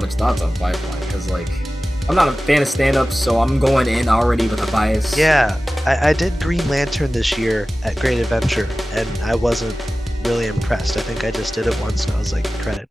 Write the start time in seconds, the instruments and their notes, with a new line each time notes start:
Already playing: sub bass B1, ambient pad C4 D4 G4 B4
0.01 kick, ride
0.19 kick, ride
0.29 snare
0.37 sub bass A1, kick, ride
0.56 kick, ride
0.74 snare, ride
0.84 snare
0.92 ride
1.02 snare
1.10 kick, ride
1.28 kick, ride
1.47 sub bass G1, kick, ride
1.65 ride
1.83 kick, ride
2.02 kick, ride
2.12 sub bass E1, snare
2.20 snare, ride
2.30 snare
2.38 snare, ride
2.57 ambient pad D#4 F4 A#4, ride
2.66 snare
2.75 sub bass C2, kick, ride
2.85 snare
2.93 snare, ride
3.12 sub bass C2, kick, ride
3.22 snare
3.30 sub bass C2, kick, ride
3.48 kick, ride
3.66 snare, ride
3.76 snare
3.85 ride
3.94 snare
4.03 kick, ride
4.21 kick, ride
4.40 sub bass A#1, snare, ride
4.50 snare
4.58 snare, ride
4.63 snare, ride
4.68 snare, ride
4.76 kick, ride
4.94 kick, ride
5.04 sub bass G1, snare
5.13 snare, ride
5.22 snare
5.31 snare, ride
5.49 kick, ride
5.67 sub bass D2, snare, ride
5.77 snare, ride
6.04 kick, ride
6.14 sub bass C2, snare
6.22 sub bass E1, ambient pad D4 F#4 G4 A4, kick, ride
6.40 kick, ride
6.59 snare, ride
6.69 snare
6.77 ride
6.87 snare
6.96 kick, ride
7.14 kick, ride
7.32 sub bass D1, snare, ride
7.42 snare
7.50 ride
7.69 kick, ride
7.87 kick, ride
7.97 sub bass B1, snare
8.05 snare, ride
8.15 snare
8.24 snare, ride
8.42 ambient pad B4, snare, ride
8.52 snare, ride
8.56 snare, ride
8.60 sub bass F#1, kick, ride
8.70 snare
8.79 snare, ride
8.97 sub bass E1, snare, ride
9.07 snare
9.15 sub bass E1, kick, ride
9.33 kick, ride
9.52 snare, ride
9.62 snare
9.70 ride
9.80 snare
9.88 kick, ride
10.07 kick, ride
10.25 sub bass D1, snare, ride
10.35 snare
10.43 ride
10.61 sub bass A1, ambient pad C4 B4, kick, ride
10.80 kick, ride
10.89 sub bass E1, snare
10.98 snare, ride
11.08 snare
11.16 snare, ride
11.35 snare, ride
11.45 snare
11.53 ride
11.63 sub bass B1, snare
11.71 snare, ride
11.90 kick, ride
12.00 snare
12.08 sub bass A1, kick, ride
12.26 kick, ride
12.45 snare, ride
12.54 snare
12.63 ride
12.73 snare